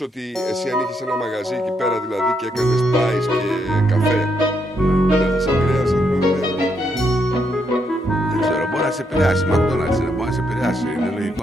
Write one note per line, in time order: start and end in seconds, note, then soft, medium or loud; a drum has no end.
0.35 0.66 F#3 soft
0.35 triangle soft
0.72 0.85 F#4 soft
0.72 0.85 D#5 soft
0.72 0.79 B5 soft
1.07 1.22 F#4 soft
1.07 1.20 D#5 soft
1.07 1.16 B5 soft
1.44 1.75 F#3 soft
1.80 1.94 F#4 soft
1.80 1.94 E5 soft
1.80 1.88 A#5 soft
2.18 2.32 F#4 soft
2.18 2.32 E5 soft
2.18 2.25 A#5 soft
2.55 2.87 B1 soft
2.55 2.86 B2 soft
2.55 3.08 F#4 medium
2.55 triangle soft
2.93 3.01 D#4 soft
2.93 3.01 B4 soft
2.93 3.01 D#5 soft
3.12 3.29 G#4 medium
3.29 3.37 D#4 soft
3.29 3.38 F#4 medium
3.29 3.37 B4 soft
3.29 3.39 D#5 soft
3.49 3.57 E4 medium
3.67 3.97 G#1 soft
3.67 3.97 G#2 soft
3.67 3.80 D#4 medium
3.95 4.02 E4 medium
4.02 4.10 D#4 soft
4.02 4.56 D#4 medium
4.02 4.13 B4 soft
4.02 4.13 D#5 soft
4.39 4.47 D#4 soft
4.39 4.49 B4 soft
4.39 4.47 D#5 soft
4.75 5.05 F#1 medium
4.75 5.05 F#2 soft
4.75 5.09 F#4 medium
5.11 5.19 D#4 soft
5.11 5.47 A#4 medium
5.11 5.20 A#4 soft
5.11 5.19 D#5 soft
5.46 5.79 E1 soft
5.46 5.79 E2 soft
5.46 5.54 C#4 soft
5.46 5.84 G#4 medium
5.46 5.56 B4 soft
5.46 5.55 E5 soft
5.84 6.16 F#1 soft
5.84 6.16 F#2 soft
5.84 6.24 G#4 medium
6.22 6.31 C#4 soft
6.22 6.60 F#4 soft
6.22 6.30 A#4 soft
6.22 6.29 C#5 soft
6.42 6.50 D#5 soft
6.58 6.67 C#4 soft
6.58 6.66 A#4 soft
6.58 6.67 E5 soft
6.79 6.97 F#5 soft
6.97 7.26 B1 soft
6.97 7.26 B2 soft
6.97 7.48 F#4 medium
6.97 triangle soft
7.34 7.61 B3 soft
7.34 7.61 B4 soft
7.34 7.62 D#5 soft
7.53 7.61 G#4 medium
7.70 7.97 B3 soft
7.70 7.79 F#4 medium
7.70 7.97 B4 soft
7.70 7.98 D#5 soft
7.89 7.97 E4 medium
8.07 8.35 G#1 medium
8.07 8.36 G#2 medium
8.07 8.34 D#4 medium
8.35 8.44 E4 medium
8.42 8.97 D#4 medium
8.42 8.70 D#4 medium
8.42 8.70 B4 medium
8.42 8.70 D#5 soft
8.79 9.06 D#4 medium
8.79 9.06 B4 medium
8.79 9.06 D#5 medium
9.15 9.44 F#1 medium
9.15 9.44 F#2 medium
9.15 9.43 D#4 soft
9.15 9.53 A#4 medium
9.15 9.42 A#4 medium
9.15 9.42 D#5 medium
9.51 9.80 E1 medium
9.51 9.80 E2 medium
9.51 9.78 D#4 medium
9.51 9.70 G#4 medium
9.51 9.79 B4 soft
9.51 9.79 G#5 soft
9.70 9.88 F#4 medium
9.88 10.17 A#1 soft
9.88 10.17 A#2 medium
9.88 10.15 C#4 soft
9.88 10.25 E4 medium
9.88 10.16 C#5 soft
9.88 10.16 F#5 soft
10.24 10.55 B1 soft
10.24 10.55 B2 soft
10.24 11.00 D#4 medium
10.62 10.80 F#3 soft
10.62 10.91 B3 soft
10.62 10.91 D#5 soft
10.62 10.91 F#5 soft
10.82 10.89 B3 soft
11.00 11.19 A#3 soft
11.00 11.28 B3 soft
11.00 11.28 D#5 soft
11.00 11.29 F#5 soft
11.19 11.27 G#3 soft